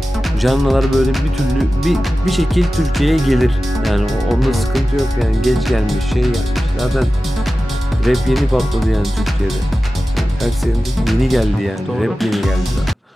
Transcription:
Already playing: F#3 C#4 F#4 F#5 C#6
0.02 F#1, open hi-hat
0.14 F#1 A3, closed hi-hat
0.25 E3, kick, clap, closed hi-hat
0.37 F#2, closed hi-hat
0.48 F#1 C#3, open hi-hat
0.59 F#1, closed hi-hat
0.70 A2, kick, closed hi-hat
0.82 F#2, clap, closed hi-hat
0.93 F#1 F#2, open hi-hat
1.05 F#1, closed hi-hat
1.15 E3, kick, clap, closed hi-hat
1.27 F#2, closed hi-hat
1.38 F#1 C#3, open hi-hat
1.50 F#1, closed hi-hat
1.60 F#2, kick, closed hi-hat
1.72 F#2, closed hi-hat
1.83 F#1, open hi-hat
1.95 F#1 A3, closed hi-hat
2.05 E3, kick, clap, closed hi-hat
2.17 F#2, closed hi-hat
2.28 F#1 C#3, open hi-hat
2.40 F#1, closed hi-hat
2.51 A2, kick, closed hi-hat
2.62 F#2, clap, closed hi-hat
2.73 F#1 F#2, open hi-hat
2.85 F#1, closed hi-hat
2.96 E3, kick, clap, closed hi-hat
3.08 F#2, closed hi-hat
3.18 F#1 C#3, open hi-hat
3.30 F#1, closed hi-hat
3.41 F#2, kick, closed hi-hat
3.53 F#2, closed hi-hat
3.63 F#1, open hi-hat
3.75 F#1 A3, closed hi-hat
3.86 E3, kick, clap, closed hi-hat
3.98 F#2, closed hi-hat
4.08 F#1 C#3, open hi-hat
4.20 F#1, closed hi-hat
4.31 A2, kick, closed hi-hat
4.43 F#2, clap, closed hi-hat
4.54 F#1 F#2, open hi-hat
4.65 F#1, closed hi-hat
4.76 A2, kick, clap, closed hi-hat
4.88 E3, closed hi-hat
4.99 F#1 F#2, open hi-hat
5.11 F#1, closed hi-hat
5.21 F#2, kick, closed hi-hat, mid tom, tambourine
5.33 F#2, closed hi-hat, tambourine
5.44 F#1, open hi-hat, tambourine
5.56 F#1 A3, closed hi-hat, mid tom, tambourine
5.66 E3, kick, clap, closed hi-hat, tambourine
5.78 F#2 B5, closed hi-hat
5.89 F#1 C#3, open hi-hat, mid tom, tambourine
6.01 F#1, closed hi-hat, tambourine
6.11 A2, kick, closed hi-hat, tambourine
6.23 F#2, clap, closed hi-hat, mid tom, tambourine
6.34 F#1 F#2, open hi-hat, tambourine
6.46 F#1, closed hi-hat, tambourine
6.57 E3, kick, clap, closed hi-hat, mid tom, tambourine
6.69 F#2, closed hi-hat, tambourine
6.79 F#1 C#3, open hi-hat, tambourine
6.91 F#1, closed hi-hat, mid tom, tambourine
7.02 F#2, kick, closed hi-hat, tambourine
7.14 F#2, closed hi-hat, tambourine
7.24 F#1, open hi-hat, mid tom, tambourine
7.36 F#1 A3, closed hi-hat, tambourine
7.47 E3, kick, clap, closed hi-hat, tambourine
7.59 F#2, closed hi-hat, mid tom
7.69 F#1 C#3, open hi-hat, tambourine
7.81 F#1, closed hi-hat, tambourine
7.92 A2, kick, closed hi-hat, mid tom, tambourine
8.04 F#2, clap, closed hi-hat, tambourine
8.14 F#1 F#2, open hi-hat, tambourine
8.26 F#1, closed hi-hat, mid tom, tambourine
8.37 E3, kick, clap, closed hi-hat, tambourine
8.49 F#2, closed hi-hat, tambourine
8.60 F#1 C#3, open hi-hat, mid tom, tambourine
8.72 F#1, closed hi-hat, tambourine
8.82 F#2, kick, closed hi-hat, tambourine
8.94 F#2, closed hi-hat, mid tom, tambourine
9.05 F#1, open hi-hat, tambourine
9.17 F#1 A3, closed hi-hat, tambourine
9.27 E3, kick, clap, closed hi-hat, mid tom, tambourine
9.39 F#2, closed hi-hat
9.50 F#1 C#3, open hi-hat, tambourine
9.62 F#1, closed hi-hat, mid tom, tambourine
9.72 A2, kick, closed hi-hat, tambourine
9.84 F#2, clap, closed hi-hat, tambourine
9.95 F#1 F#2, open hi-hat, mid tom, tambourine
10.07 F#1, closed hi-hat, tambourine
10.18 E3, kick, clap, closed hi-hat, tambourine
10.29 F#2, closed hi-hat, mid tom, tambourine
10.40 F#1 C#3, open hi-hat, tambourine
10.52 F#1, closed hi-hat, tambourine
10.63 F#2, kick, closed hi-hat, mid tom, tambourine
10.75 F#2, closed hi-hat, tambourine
10.85 F#1, open hi-hat, tambourine
10.97 F#1 A3, closed hi-hat, mid tom, tambourine
11.08 E3, kick, clap, closed hi-hat, tambourine
11.20 F#2, closed hi-hat, tambourine
11.30 F#1 C#3, open hi-hat, mid tom, tambourine
11.42 F#1, closed hi-hat, tambourine
11.53 A2
11.65 F#2
11.75 F#3
11.87 E2
11.98 F#2
12.10 F#3
12.20 A3, snare
12.32 snare
12.43 F#2 F#3 C#4 C#5, kick, closed hi-hat, mid tom, crash, tambourine
12.55 F#3, closed hi-hat, tambourine
12.66 F#1 B2, open hi-hat, tambourine
12.77 F#1 F#3, closed hi-hat, mid tom, tambourine
12.88 A2, kick, clap, closed hi-hat, tambourine

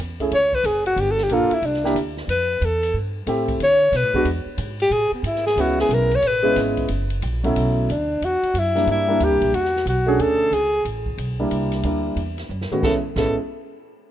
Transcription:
0.00 E2
0.20 A3 C#4 E4 G#4, kick, ride
0.31 C#2 C#5, ride
0.53 B4, kick
0.64 F#1 G#4, hi-hat pedal, ride
0.86 F#4, ride
0.96 G1 G4, ride
1.12 A4
1.18 snare
1.23 G4
1.29 A#1 A#3 D4 F4 A4, hi-hat pedal, ride
1.50 E4, muted upright bass stroke, ride
1.62 C2 D4, ride
1.74 snare
1.84 A#3 D4 E4 G4, snare
1.95 D2, hi-hat pedal, ride
2.17 snare
2.28 F2 B4, ride
2.61 E2 A4, hi-hat pedal, ride
2.83 ride
2.94 G2
3.27 A2 A3 C4 E4 G4, hi-hat pedal, ride
3.48 kick, ride
3.60 D3 C#5, ride
3.92 B2, snare, hi-hat pedal, ride
3.96 B4
4.03 A2
4.13 F#2 G#3 B3 D4 F#4, kick
4.25 E2, ride
4.46 muted upright bass stroke
4.58 G#2, hi-hat pedal, ride
4.80 G4, ride
4.91 A2 G#4, ride
5.12 B3, muted upright bass stroke
5.23 G#2 E4, hi-hat pedal, ride
5.35 snare
5.47 G#4, snare
5.56 C#2 G#3 B3 C#4 E4, ride
5.61 F#4
5.79 G#4, snare
5.89 B1, hi-hat pedal, ride
5.94 A#4
6.11 C#5, ride
6.22 A1, ride
6.27 B4
6.43 G#3 B3 C#4 E4
6.56 G#1, snare, hi-hat pedal, ride
6.77 kick, ride
6.88 F#1, ride
7.10 ride
7.22 A#1, hi-hat pedal, ride
7.44 B2 F#3 A3 C#4 E4, ride
7.56 B1, ride
7.89 D2 D4, hi-hat pedal, ride
8.21 E2 F#4, ride
8.43 muted upright bass stroke, ride
8.54 F#2, hi-hat pedal, ride
8.59 E4
8.75 G3 A#3 D4 E4, snare, ride
8.87 G2, ride
8.91 E4
9.08 G3 A#3 D4 E4
9.20 D2 G4, hi-hat pedal, ride
9.31 C2
9.42 A#1, kick, ride
9.53 E2 F#4, ride
9.65 snare
9.76 snare
9.86 B1 F#4, hi-hat pedal, ride
10.06 A3 C#4 D4 G#4
10.19 D2 A4, ride
10.51 C#2 G#4, hi-hat pedal, ride
10.85 A1, ride
11.06 kick
11.18 B1, hi-hat pedal, ride
11.39 G3 A#3 D4 E4
11.51 C2, ride
11.72 snare, ride
11.83 D2 G3 A#3 D4 E4, hi-hat pedal, ride
12.16 E2, ride
12.38 snare, ride
12.49 F#2, hi-hat pedal
12.61 snare
12.71 A2 G#3 B3 C#4 F#4, muted upright bass stroke, mid tom
12.83 A1 G#3 B3 C#4 E4 A4, kick, snare
13.16 A1 G#3 B3 C#4 E4 A4, kick, snare, crash

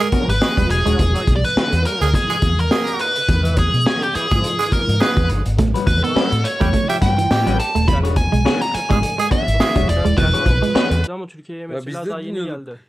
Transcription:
Already playing: A#4
0.00 closed hi-hat
0.12 B3 D4 F#4 G#4 C#5, muted fingered electric bass stroke, kick, closed hi-hat
0.28 G#1 B4, muted clean electric guitar stroke, closed hi-hat
0.41 G#4, muted clean electric guitar stroke, snare
0.57 E1 G3, muted clean electric guitar stroke, kick, closed hi-hat
0.70 E1 G#4, muted clean electric guitar stroke, closed hi-hat
0.86 D#1 G#3 D4 F#4 G#4 C#5, closed hi-hat
0.99 E1, kick, closed hi-hat
1.16 closed hi-hat
1.27 B1, kick, closed hi-hat
1.36 D5
1.44 B4, closed hi-hat
1.56 muted fingered electric bass stroke, snare
1.72 E2, closed hi-hat
1.85 A#4, closed hi-hat
2.01 D2 G#4, closed hi-hat
2.14 G#4, kick, closed hi-hat
2.30 G#4, closed hi-hat
2.42 E2, kick, closed hi-hat
2.59 A#4, closed hi-hat
2.71 G#4, snare
2.87 closed hi-hat
2.99 B4, closed hi-hat
3.16 closed hi-hat
3.29 E2, kick, closed hi-hat
3.45 closed hi-hat
3.57 G#4, kick, closed hi-hat
3.74 B2, closed hi-hat
3.86 G#4, snare
4.02 G4, closed hi-hat
4.15 G#4, muted fingered electric bass stroke, closed hi-hat
4.31 G#2 G#4, kick, closed hi-hat
4.44 closed hi-hat
4.59 G#4, closed hi-hat
4.72 A#4, muted fingered electric bass stroke, kick, closed hi-hat
4.89 G#2, closed hi-hat
5.00 G#4 B4, snare
5.17 E2, kick, closed hi-hat
5.30 G1, closed hi-hat
5.46 G#1, closed hi-hat
5.58 A1 A3, muted clean electric guitar stroke, kick, closed hi-hat
5.74 G3 C#4 F#4 B4, closed hi-hat
5.87 E2 B4, muted clean electric guitar stroke, kick, closed hi-hat
6.03 B3 A4, muted clean electric guitar stroke, closed hi-hat
6.15 G3 C#4 F#4 B4, muted fingered electric bass stroke, snare
6.32 A2, muted clean electric guitar stroke, closed hi-hat
6.44 C#5, muted clean electric guitar stroke, closed hi-hat
6.60 E2 G3 A3 C#4 F#4 G4 B4, kick, closed hi-hat
6.73 A3, kick, closed hi-hat
6.89 G4 E5, muted clean electric guitar stroke, closed hi-hat
7.01 G2 G3 C#4 F#4 B4 G5, kick, snare, closed hi-hat
7.18 E3, closed hi-hat
7.31 A2 G4, muted clean electric guitar stroke, snare
7.46 A1 G3 C#4 F#4 B4, closed hi-hat
7.60 A5, muted clean electric guitar stroke, closed hi-hat
7.75 D#1 A3, muted clean electric guitar stroke, closed hi-hat
7.87 E1 E3 B5, muted clean electric guitar stroke, kick, closed hi-hat
8.03 D4 F#4 G#4 C#5, closed hi-hat
8.16 G#5, muted clean electric guitar stroke, kick, closed hi-hat
8.32 B1 G#3, muted clean electric guitar stroke, closed hi-hat
8.45 B3 D4 F#4 G#4 C#5, snare
8.61 A#5, muted clean electric guitar stroke, closed hi-hat
8.73 G#5, muted clean electric guitar stroke, muted fingered electric bass stroke, closed hi-hat
8.89 G#1 G#3 D4 F#4 G#4 C#5, kick, closed hi-hat
9.02 muted clean electric guitar stroke, closed hi-hat
9.18 G#3 G#4, closed hi-hat
9.30 B3 D4 F#4 G#4 C#5 E5, muted fingered electric bass stroke, kick, closed hi-hat
9.47 G#1, muted clean electric guitar stroke, closed hi-hat
9.59 G#4, muted clean electric guitar stroke, snare
9.75 E1 G3 D4 F#4 G#4 C#5, kick, closed hi-hat
9.88 E1 D5, muted clean electric guitar stroke, closed hi-hat
10.05 D#1 G#3, muted clean electric guitar stroke, closed hi-hat
10.17 E1 E3 B4, muted clean electric guitar stroke, kick, closed hi-hat
10.34 D4 F#4 G#4 C#5, closed hi-hat
10.46 B1, muted clean electric guitar stroke, kick, closed hi-hat
10.62 G#3, muted clean electric guitar stroke, closed hi-hat
10.74 B3 D4 F#4 G#4 C#5, muted fingered electric bass stroke, snare
10.91 E2, muted clean electric guitar stroke, closed hi-hat
11.03 muted clean electric guitar stroke, closed hi-hat

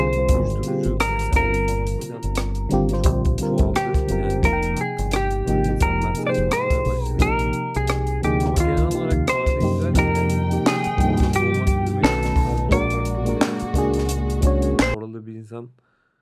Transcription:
Already playing: C2 D3 G3 C4 F4 A#4
0.00 G#4 C5
0.13 D3 G3, closed hi-hat
0.17 C4 F4 C5
0.29 G#1, kick, closed hi-hat
0.50 closed hi-hat
0.63 D3 G3 C4 F4, closed hi-hat
0.68 G4
0.83 G#1, closed hi-hat
1.00 A#4, cross-stick, closed hi-hat
1.19 cross-stick, closed hi-hat
1.32 G1 D3 G3 C4 F4, kick, closed hi-hat
1.36 A#4
1.54 closed hi-hat
1.68 closed hi-hat
1.87 closed hi-hat
2.01 closed hi-hat
2.23 G1, closed hi-hat
2.35 cross-stick, closed hi-hat
2.55 closed hi-hat
2.69 G#1 D3 G3 C4 F4, closed hi-hat
2.74 G4
2.89 D3 G3 C4 F4, closed hi-hat
2.93 C5, cross-stick
3.04 A#1, kick, closed hi-hat
3.25 kick, closed hi-hat
3.38 D3 G3 C4 F4, closed hi-hat
3.43 A#4
3.58 G1, kick, closed hi-hat
3.75 G4, cross-stick, closed hi-hat
3.94 kick, cross-stick, closed hi-hat
4.06 F#1 D3 G3 C4 F4, closed hi-hat
4.12 A#4
4.30 closed hi-hat
4.41 F1 C3 F3 A#3 D#4 A#4, kick, closed hi-hat
4.46 F4
4.53 G5
4.62 closed hi-hat
4.77 closed hi-hat
4.81 G#4
4.98 G1, closed hi-hat
5.11 cross-stick, closed hi-hat
5.16 G4
5.30 closed hi-hat
5.45 G#1 C3 F3 A#3 D#4, closed hi-hat
5.50 G4
5.64 C3 F3 A#3, closed hi-hat
5.69 D#4 G4
5.80 F1 A#4, kick, closed hi-hat
6.02 closed hi-hat
6.14 C3 F3 A#3 D#4, closed hi-hat
6.19 G#4
6.27 C5 D5
6.34 F1, closed hi-hat
6.51 C5, cross-stick, closed hi-hat
6.70 kick, cross-stick, closed hi-hat
6.85 B1, open hi-hat
7.05 A#4, closed hi-hat
7.17 A#1 C3 F3 A#3 D4, kick, closed hi-hat
7.22 G4 A#4
7.27 D#4
7.39 closed hi-hat
7.53 closed hi-hat
7.75 C2 G#4, closed hi-hat
7.87 cross-stick, closed hi-hat
8.07 closed hi-hat
8.21 D2 C3 F3 A#3 D#4 G4, closed hi-hat
8.25 G#4
8.40 C3 F3 A#3, closed hi-hat
8.45 D#4 G4, cross-stick
8.56 D#2 F4, kick, closed hi-hat
8.77 kick, closed hi-hat
8.90 C3 F3 A#3 D#4, closed hi-hat
8.95 G4
9.10 D#2, kick, closed hi-hat
9.27 C5, cross-stick, closed hi-hat
9.46 kick, cross-stick, closed hi-hat
9.59 F#2 C3 F3 A#3, open hi-hat
9.63 D#4 G4
9.82 closed hi-hat
9.94 F2 C3 D#3 F3 A#3 D#4 G5, kick, closed hi-hat
9.99 G4 A#4
10.15 closed hi-hat
10.30 closed hi-hat
10.48 C3 F3 A#3 D#4, closed hi-hat
10.53 G4
10.66 G#4, snare, clap
10.84 muted fingered electric bass stroke, closed hi-hat
10.96 G2 C3 F3 A#3 D#4, kick
11.00 G5, closed hi-hat
11.17 kick, closed hi-hat
11.22 snare
11.33 G4, closed hi-hat
11.54 closed hi-hat
11.67 kick, closed hi-hat
11.86 closed hi-hat
12.01 B1 C#3 D#3 A3 C#4 D#4 F#4 A4, snare
12.05 B4, clap
12.23 snare, closed hi-hat
12.36 B1, kick, open hi-hat
12.58 closed hi-hat
12.69 A#1 A#2 G#3 A#3 D4 F#4 D5, kick, closed hi-hat
12.74 A#4
12.90 closed hi-hat
13.05 closed hi-hat
13.25 G#3 A#3 D4 F#4, closed hi-hat
13.29 A#4
13.41 snare, clap
13.60 muted fingered electric bass stroke, closed hi-hat
13.73 C#2 G#3 A#3 D4 F#4, kick, closed hi-hat
13.78 G#4
13.93 closed hi-hat
13.98 snare
14.09 closed hi-hat
14.30 closed hi-hat
14.41 G#3 C#4 D4 F#4, kick, closed hi-hat
14.47 C#5
14.62 closed hi-hat
14.79 A#1 A#3 G#4 C5, snare, clap

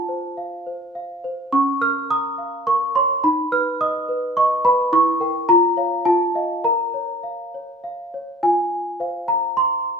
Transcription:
Already playing: F4 A5
0.09 C5
0.37 F5
0.67 C5
0.95 F5
1.24 C5
1.52 C#4 C#6
1.81 A#4 F6
2.10 A#5 D#6
2.38 F5
2.67 A#4 C#6
2.95 C#5 C6
3.24 D#4 B5
3.52 B4 F6
3.81 D#5 D#6
4.09 B4
4.37 D#5 C#6
4.65 B4 B5
4.93 E4 C#6
5.20 A#4 G5
5.49 F4 A#5
5.77 C#5 F5
6.05 F4 A5
6.35 D#5 F5
6.64 A#4 A#5
6.94 C#5
7.23 F5
7.54 C#5
7.84 F5
8.14 C#5
8.43 F4 G#5
9.00 C5 F5
9.28 A#5
9.57 C6

